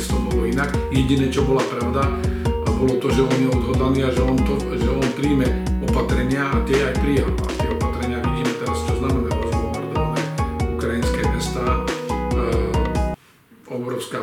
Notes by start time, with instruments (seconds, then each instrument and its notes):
0.09 808-style bass B1, nylon-string guitar G#3 G#4, kick, closed hi-hat
0.31 808-style bass B1, nylon-string guitar F#3 F#4, kick, closed hi-hat
0.52 closed hi-hat
0.58 closed hi-hat
0.64 closed hi-hat
0.69 closed hi-hat
0.74 808-style bass D#2, nylon-string guitar A#3 A#4, kick, closed hi-hat
0.95 808-style bass D#2, nylon-string guitar G#3 G#4, kick, closed hi-hat
1.17 nylon-string guitar F#3 F#4, closed hi-hat
1.38 808-style bass D#3, nylon-string guitar A#3 A#4, kick
1.60 snare, clap, closed hi-hat
1.81 808-style bass D#2, nylon-string guitar G#3 G#4, closed hi-hat
2.02 808-style bass D#2, nylon-string guitar F#3 F#4, kick, closed hi-hat
2.24 808-style bass D#2, kick, closed hi-hat
2.45 808-style bass D#2, nylon-string guitar A#3 A#4, kick, closed hi-hat
2.66 808-style bass D#2, nylon-string guitar G#3 G#4, kick, open hi-hat
2.88 nylon-string guitar F#3 F#4, closed hi-hat
3.10 808-style bass D#3, nylon-string guitar A#3 A#4, kick
3.31 snare, clap, closed hi-hat
3.52 808-style bass D#2, nylon-string guitar G#3 G#4, kick, closed hi-hat
3.74 808-style bass D#2, nylon-string guitar F#3 F#4, kick, closed hi-hat
3.95 closed hi-hat
4.17 808-style bass B1, nylon-string guitar B3 B4, kick, closed hi-hat
4.28 cross-stick
4.38 808-style bass B1, nylon-string guitar G#3 G#4, kick, closed hi-hat
4.60 nylon-string guitar F#3 F#4, closed hi-hat
4.81 808-style bass B1, nylon-string guitar A#3 A#4, kick
5.02 snare, clap, closed hi-hat
5.23 808-style bass B1, nylon-string guitar G#3 G#4, closed hi-hat
5.45 808-style bass B1, nylon-string guitar F#3 F#4, kick, closed hi-hat
5.66 808-style bass B1, kick, closed hi-hat
5.88 808-style bass B1, nylon-string guitar A#3 A#4, kick, closed hi-hat
5.99 cross-stick
6.09 808-style bass B1, nylon-string guitar G#3 G#4, kick, open hi-hat
6.31 nylon-string guitar F#3 F#4, closed hi-hat
6.52 808-style bass B1, nylon-string guitar A#3 A#4, kick
6.74 cross-stick, snare, clap, closed hi-hat
6.95 808-style bass B1, nylon-string guitar G#3 G#4, kick, closed hi-hat
7.16 808-style bass B1, nylon-string guitar F#3 F#4, kick, closed hi-hat
7.28 kick
7.38 kick, closed hi-hat
7.44 closed hi-hat
7.50 snare, closed hi-hat
7.55 closed hi-hat
7.59 808-style bass D#2, ambient pad D#3 C#4 F#4, nylon-string guitar A#4 A#5, felt piano D#5, kick, closed hi-hat
7.71 cross-stick
7.81 808-style bass D#2, nylon-string guitar G#4 G#5, soft synth lead A#4, felt piano C#6, kick, closed hi-hat
8.03 nylon-string guitar F#4 F#5, closed hi-hat
8.24 808-style bass D#3, nylon-string guitar A#4 A#5, felt piano D#6, kick
8.45 snare, clap, closed hi-hat
8.66 808-style bass D#2, nylon-string guitar G#4 G#5, felt piano C#6, closed hi-hat
8.88 808-style bass D#2, nylon-string guitar F#4 F#5, kick, closed hi-hat
9.09 808-style bass D#2, kick, closed hi-hat
9.31 808-style bass D#2, nylon-string guitar A#4 A#5, soft synth lead C#5, felt piano D#5, kick, closed hi-hat
9.43 cross-stick
9.52 808-style bass D#2, nylon-string guitar G#4 G#5, felt piano C#6, kick, open hi-hat
9.74 nylon-string guitar F#4 F#5, closed hi-hat
9.95 808-style bass D#3, nylon-string guitar A#4 A#5, soft synth lead D#5, felt piano D#6, kick
10.17 soft synth lead C#5, snare, clap, closed hi-hat
10.38 808-style bass D#2, nylon-string guitar G#4 G#5, soft synth lead A#4, felt piano C#6, kick, closed hi-hat
10.60 808-style bass D#2, nylon-string guitar F#4 F#5, kick, closed hi-hat
10.81 soft synth lead C#5, closed hi-hat
11.02 808-style bass B1, ambient pad B3, felt piano B3, nylon-string guitar B4 B5, kick, closed hi-hat
11.14 cross-stick
11.24 808-style bass B1, nylon-string guitar G#4 G#5, soft synth lead B4, felt piano B5, kick, closed hi-hat
11.45 nylon-string guitar F#4 F#5, closed hi-hat
11.67 808-style bass B1, nylon-string guitar A#4 A#5, felt piano D#6, kick
11.88 snare, clap, closed hi-hat
12.09 808-style bass B1, nylon-string guitar G#4 G#5, felt piano B5, closed hi-hat
12.31 808-style bass B1, nylon-string guitar F#4 F#5, kick, closed hi-hat
12.52 808-style bass B1, kick, closed hi-hat
12.74 808-style bass B1, felt piano B3, nylon-string guitar A#4 A#5, soft synth lead D#5, kick, closed hi-hat
12.85 cross-stick
12.95 808-style bass B1, nylon-string guitar G#4 G#5, kick, open hi-hat